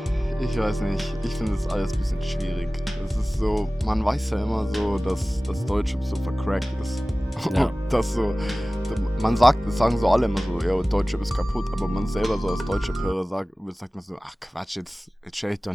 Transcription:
Already playing: analog synth pad D#3 D#4 F4 G4 D5
0.06 808-style bass D#1, kick, closed hi-hat
0.53 closed hi-hat
0.99 snare, closed hi-hat
1.23 closed hi-hat
1.35 closed hi-hat
1.47 808-style bass D#1, kick, closed hi-hat
1.70 closed hi-hat
1.93 808-style bass D#1, kick, closed hi-hat
2.40 closed hi-hat
2.87 snare, closed hi-hat
3.10 808-style bass D#1, kick, closed hi-hat
3.34 808-style bass D#1, kick, closed hi-hat
3.57 closed hi-hat
3.81 808-style bass C2, analog synth pad C3 C4 D#4 A#4, kick, closed hi-hat
4.28 closed hi-hat
4.74 snare, closed hi-hat
4.98 closed hi-hat
5.10 closed hi-hat
5.21 808-style bass C2, kick, closed hi-hat
5.45 closed hi-hat
5.57 808-style bass C3
5.68 808-style bass C2, analog synth pad C5, kick, closed hi-hat
6.15 closed hi-hat
6.62 snare, closed hi-hat
6.86 closed hi-hat
6.97 closed hi-hat
7.09 808-style bass C2, kick, closed hi-hat
7.32 closed hi-hat
7.56 808-style bass G#1, analog synth pad G#3 G4 A#4, kick, closed hi-hat
8.03 closed hi-hat
8.49 snare, closed hi-hat
8.73 closed hi-hat
8.85 closed hi-hat
8.97 808-style bass G#1, kick, closed hi-hat
9.20 closed hi-hat
9.43 808-style bass G#1, kick, closed hi-hat
9.90 closed hi-hat
10.37 snare, closed hi-hat
10.60 808-style bass G#1, kick, closed hi-hat
10.84 808-style bass G#1, kick, closed hi-hat
11.08 closed hi-hat
11.31 808-style bass D#1, analog synth pad D#3 A#3 D4 F4 G4, synth bell D6, kick, closed hi-hat
11.78 closed hi-hat
12.24 synth bell C6, snare, closed hi-hat
12.48 synth bell D6, closed hi-hat
12.60 cross-stick, closed hi-hat
12.72 808-style bass D#1, synth bell F6, kick, closed hi-hat
12.83 cross-stick
12.95 synth bell D#6, closed hi-hat
13.07 808-style bass D#2

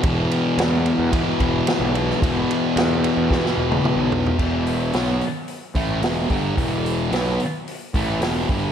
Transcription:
0.03 picked electric bass E1, distorted electric guitar E2 B2 E3, kick, ride
0.31 ride
0.58 picked electric bass E2, snare, ride
0.86 ride
0.98 picked electric bass E2
1.12 distorted electric guitar E2 B2 E3, kick, ride
1.40 picked electric bass E1, kick, ride
1.67 snare, ride
1.80 picked electric bass B1
1.95 ride
2.10 snare
2.21 picked electric bass E1, distorted electric guitar E2 B2 E3, kick, ride
2.51 ride
2.76 picked electric bass E2, snare, ride
3.04 ride
3.17 picked electric bass E2
3.30 distorted electric guitar E2 B2 E3, kick, snare
3.46 snare
3.58 picked electric bass E1
3.72 high tom
3.85 mid tom
3.96 picked electric bass B1
4.12 floor tom
4.26 floor tom
4.39 picked electric bass E1, distorted electric guitar E2 B2 E3, kick, crash
4.66 open hi-hat
4.93 picked electric bass B1, distorted electric guitar B2 F#3 B3, snare, open hi-hat
5.21 open hi-hat
5.48 open hi-hat
5.75 picked electric bass A1, distorted electric guitar A2 E3 A3, kick, open hi-hat
6.02 picked electric bass E1, distorted electric guitar E2 B2 E3, snare, open hi-hat
6.29 picked electric bass G1, distorted electric guitar G2 D3 G3, kick, open hi-hat
6.56 picked electric bass E1, distorted electric guitar E2 B2 E3, kick, open hi-hat
6.86 open hi-hat
7.10 picked electric bass B1, distorted electric guitar B2 F#3 B3, snare, open hi-hat
7.40 open hi-hat
7.68 open hi-hat
7.94 picked electric bass A1, distorted electric guitar A2 E3 A3, kick, open hi-hat
8.19 picked electric bass E1, distorted electric guitar E2 B2 E3, snare, open hi-hat
8.49 picked electric bass G1, distorted electric guitar G2 D3 G3, kick, open hi-hat

